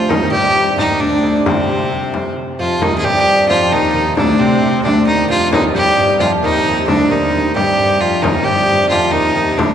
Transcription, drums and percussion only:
0.10 frame drum medium
0.33 frame drum soft
0.78 frame drum medium
1.01 frame drum soft
1.24 frame drum soft
1.46 frame drum medium
1.69 frame drum soft
1.92 frame drum soft
2.14 frame drum medium
2.37 frame drum soft
2.82 frame drum medium
3.04 frame drum soft
3.50 frame drum medium
3.73 frame drum soft
3.95 frame drum soft
4.17 frame drum medium
4.40 frame drum soft
4.85 frame drum medium
5.08 frame drum soft
5.31 frame drum soft
5.53 frame drum loud
5.76 frame drum soft
6.20 frame drum medium
6.43 frame drum soft
6.66 frame drum soft
6.88 frame drum medium
7.34 frame drum soft
7.56 frame drum medium
7.79 frame drum soft
8.24 frame drum medium
8.46 frame drum soft
8.91 frame drum medium
9.14 frame drum soft
9.36 frame drum soft
9.59 frame drum medium

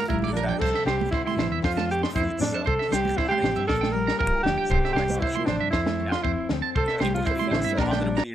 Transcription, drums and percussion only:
0.09 kick medium
0.09 high conga medium
0.22 high conga medium
0.35 closed hi-hat medium
0.35 low conga medium
0.49 low conga medium
0.61 kick medium
0.61 crash medium
0.74 snare soft
0.87 snare medium
1.01 high conga medium
1.13 kick medium
1.13 snare soft
1.27 high conga medium
1.39 snare medium
1.39 low conga medium
1.64 kick medium
1.64 snare medium
1.77 snare medium
1.77 high conga medium
2.03 snare medium
2.16 kick medium
2.41 snare medium
2.41 low conga medium
2.67 kick loud
2.81 snare soft
2.93 snare medium
3.05 high conga medium
3.18 kick medium
3.18 snare soft
3.31 high conga medium
3.44 snare medium
3.44 low conga medium
3.69 kick medium
3.69 snare medium
3.83 snare medium
3.83 high conga medium
4.08 snare medium
4.21 kick medium
4.46 snare medium
4.46 low conga medium
4.71 kick medium
4.85 snare soft
4.97 snare medium
5.10 high conga medium
5.22 kick medium
5.37 high conga medium
5.47 snare medium
5.47 low conga medium
5.73 kick medium
5.73 snare medium
5.86 snare medium
5.86 high conga medium
6.12 snare medium
6.24 kick medium
6.49 snare medium
6.49 low conga medium
6.76 kick medium
6.88 snare soft
7.01 snare medium
7.01 high conga medium
7.15 high conga medium
7.26 kick medium
7.26 snare soft
7.41 high conga medium
7.53 snare medium
7.78 kick medium
7.78 snare medium
7.93 snare medium
7.93 high conga medium
8.18 snare medium

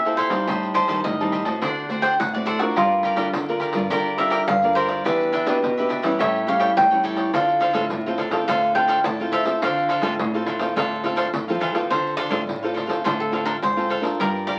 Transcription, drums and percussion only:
0.05 pandeiro soft
0.18 pandeiro medium
0.30 pandeiro medium
0.47 pandeiro medium
0.63 pandeiro soft
0.75 pandeiro medium
0.88 pandeiro medium
1.04 pandeiro medium
1.21 pandeiro soft
1.32 pandeiro medium
1.45 pandeiro medium
1.62 pandeiro medium
1.78 pandeiro soft
1.90 pandeiro soft
2.03 pandeiro medium
2.20 pandeiro medium
2.35 pandeiro soft
2.47 pandeiro soft
2.59 pandeiro medium
2.77 pandeiro medium
2.91 pandeiro soft
3.03 pandeiro medium
3.16 pandeiro medium
3.33 pandeiro medium
3.48 pandeiro soft
3.60 pandeiro medium
3.73 pandeiro medium
3.90 pandeiro medium
4.05 pandeiro soft
4.18 pandeiro medium
4.30 pandeiro medium
4.48 pandeiro loud
4.62 pandeiro soft
4.76 pandeiro soft
4.88 pandeiro medium
5.05 pandeiro medium
5.21 pandeiro soft
5.33 pandeiro medium
5.47 pandeiro medium
5.64 pandeiro medium
5.79 pandeiro soft
5.90 pandeiro medium
6.03 pandeiro medium
6.20 pandeiro medium
6.36 pandeiro soft
6.48 pandeiro medium
6.60 pandeiro medium
6.77 pandeiro loud
6.92 pandeiro soft
7.04 pandeiro medium
7.17 pandeiro medium
7.34 pandeiro medium
7.49 pandeiro soft
7.61 pandeiro medium
7.74 pandeiro medium
7.90 pandeiro medium
8.06 pandeiro soft
8.18 pandeiro medium
8.31 pandeiro medium
8.48 pandeiro medium
8.63 pandeiro soft
8.75 pandeiro medium
8.88 pandeiro medium
9.04 pandeiro medium
9.20 pandeiro soft
9.32 pandeiro medium
9.45 pandeiro medium
9.62 pandeiro medium
9.78 pandeiro soft
9.89 pandeiro medium
10.02 pandeiro medium
10.19 pandeiro medium
10.34 pandeiro soft
10.46 pandeiro medium
10.59 pandeiro medium
10.77 pandeiro medium
10.92 pandeiro soft
11.04 pandeiro medium
11.17 pandeiro medium
11.34 pandeiro medium
11.49 pandeiro soft
11.61 pandeiro medium
11.75 pandeiro medium
11.91 pandeiro medium
12.07 pandeiro soft
12.18 pandeiro medium
12.32 pandeiro medium
12.49 pandeiro medium
12.65 pandeiro soft
12.77 pandeiro medium
12.90 pandeiro medium
13.06 pandeiro medium
13.21 pandeiro soft
13.33 pandeiro medium
13.46 pandeiro medium
13.62 pandeiro medium
13.78 pandeiro soft
13.90 pandeiro soft
14.03 pandeiro medium
14.20 pandeiro medium
14.36 pandeiro soft
14.47 pandeiro medium

